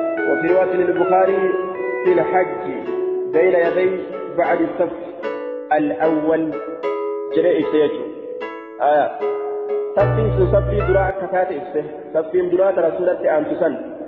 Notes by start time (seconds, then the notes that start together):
Already playing: E4 G#4 A4 C#5 E5
0.17 E4 G#4 A4 F#5
0.47 E4 F#4 A4 C#5
0.96 E5
1.26 E4 F#4 A4 C#5
1.75 B4
2.05 E4 F#4 A4 C#5
2.81 F4 C#5
2.86 E4 F#4 A4
3.33 E4 F#4 A4
3.64 D4 A4 B4 C#5
4.12 D4 A4 C#5
4.43 D4 A4 B4 C#5
5.23 D4 A4 B4 C#5
6.03 D4 A4 B4 C#5
6.52 D4 A4 C#5
6.83 E4 G#4 C#5
7.31 E4 G#4 C#5
7.61 E4 G#4 A4 B4 C#5
8.40 E4 A4 C#5
9.20 E4 G#4 C#5
9.69 E4 G#4 C#5
9.99 B1 D4 F#4 A4 B4 D5
10.78 D4 F#4 A4 B4 F#5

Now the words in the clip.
وفي رواية للبخاري في الحج بين يدي بعد الصف الأول جرى إفسيته آية صفين صفي دراء كفات إفسه صفين دراء رسولة أنتسن